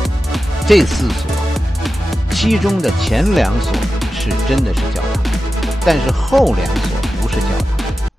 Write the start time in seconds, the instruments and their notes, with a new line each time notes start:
0.05 808-style bass D2, supersaw synth D4 A4 F#5, kick, closed hi-hat
0.24 closed hi-hat
0.34 kick, snare
0.43 closed hi-hat
0.62 808-style bass D2, supersaw synth D4 A4 C#5 E5 A5, closed hi-hat
0.81 snare, closed hi-hat
0.91 snare
1.00 kick, closed hi-hat
1.10 snare
1.18 closed hi-hat
1.29 808-style bass D2, supersaw synth D4 A4 C#5 E5 A5, closed hi-hat
1.33 closed hi-hat
1.37 closed hi-hat
1.56 808-style bass E2, supersaw synth E3 E4, kick, closed hi-hat
1.75 closed hi-hat
1.85 kick, snare
1.94 closed hi-hat
2.13 808-style bass E2, supersaw synth E3 E4 D5 F#5, kick, closed hi-hat
2.32 snare, closed hi-hat, high tom
2.42 high tom
2.51 closed hi-hat, high tom
2.61 snare, mid tom
2.69 closed hi-hat, mid tom
2.80 closed hi-hat
2.84 closed hi-hat
2.88 808-style bass E2, supersaw synth E3 E4 D5 F#5 C#6, closed hi-hat, mid tom
2.99 mid tom
3.07 808-style bass A1, supersaw synth A3 E4 G#4 B4 C#5, kick, closed hi-hat, crash
3.26 closed hi-hat
3.36 kick
3.45 closed hi-hat
3.64 808-style bass A1, supersaw synth A3 E4 G#4 B4 E5, closed hi-hat
3.74 snare
3.83 snare, closed hi-hat
4.01 kick, snare, closed hi-hat
4.12 snare
4.20 closed hi-hat
4.31 808-style bass A1, supersaw synth A3 E4 G#4 B4 E5, closed hi-hat
4.39 closed hi-hat
4.58 808-style bass A1, kick, closed hi-hat
4.77 snare, closed hi-hat
4.96 closed hi-hat
5.15 808-style bass A1, supersaw synth E4 B4, kick, closed hi-hat
5.25 snare
5.34 snare, closed hi-hat
5.52 closed hi-hat
5.63 snare
5.71 closed hi-hat
5.82 808-style bass G1, supersaw synth G3 E4 A4 B4 A5, closed hi-hat
5.90 closed hi-hat
6.09 808-style bass G1, supersaw synth G3 E4 B4 G5, kick, closed hi-hat
6.28 closed hi-hat
6.38 kick
6.47 closed hi-hat
6.66 808-style bass G1, supersaw synth G3 E4 A4 B4 A5, closed hi-hat
6.76 snare
6.84 snare, closed hi-hat
7.03 kick, snare, closed hi-hat
7.14 snare
7.22 closed hi-hat
7.32 808-style bass G1, supersaw synth G3 E4 A4 B4 A5, closed hi-hat
7.41 closed hi-hat
7.60 808-style bass G1, kick, closed hi-hat
7.79 snare, closed hi-hat
7.89 kick
7.98 closed hi-hat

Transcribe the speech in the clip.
这四所，其中的前两所是真的是教堂，但是后两所不是教堂，